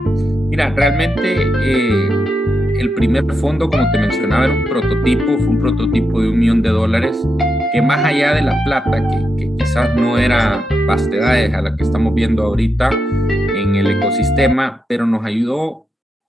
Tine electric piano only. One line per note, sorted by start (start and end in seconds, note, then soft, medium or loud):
0.05 0.77 A#3 medium
0.05 0.77 D4 medium
0.05 0.77 F4 medium
0.05 0.78 A4 medium
1.15 1.76 A#3 medium
1.15 1.77 D4 medium
1.15 1.77 F4 medium
1.15 1.77 A4 medium
2.08 2.67 A#3 medium
2.08 2.67 D4 medium
2.08 2.68 F4 medium
2.08 2.68 A4 medium
2.99 3.71 C4 medium
2.99 3.71 E4 medium
2.99 3.72 F4 medium
2.99 3.72 A4 medium
4.09 4.70 C4 medium
4.09 4.71 E4 medium
4.09 4.71 F4 medium
4.09 4.71 A4 medium
5.03 5.61 C4 medium
5.03 5.62 E4 medium
5.03 5.62 F4 medium
5.03 5.62 A4 medium
5.92 6.64 C4 medium
5.92 6.65 E4 medium
5.92 6.65 F4 medium
5.92 6.65 A4 medium
7.03 7.64 C4 medium
7.03 7.64 E4 medium
7.03 7.64 F4 medium
7.03 7.65 A4 medium
7.96 8.55 C4 medium
7.96 8.55 E4 medium
7.96 8.55 F4 medium
7.96 8.55 G4 medium
8.85 9.58 A#3 medium
8.85 9.58 D4 medium
8.85 9.58 F4 medium
8.85 9.59 A4 medium
9.96 10.57 A#3 medium
9.96 10.58 D4 medium
9.96 10.58 F4 medium
9.96 10.58 G4 medium
10.89 11.49 A#3 medium
10.89 11.49 D4 medium
10.89 11.49 F4 medium
10.89 11.49 A4 medium
11.80 12.52 A#3 medium
11.80 12.52 D4 medium
11.80 12.53 F4 medium
11.80 12.53 A4 medium
12.91 13.52 A#3 medium
12.91 13.52 D4 medium
12.91 13.52 F4 medium
12.91 13.52 A4 medium
13.84 14.43 A#3 medium
13.84 14.43 D4 medium
13.84 14.43 F4 medium
13.84 14.43 A4 medium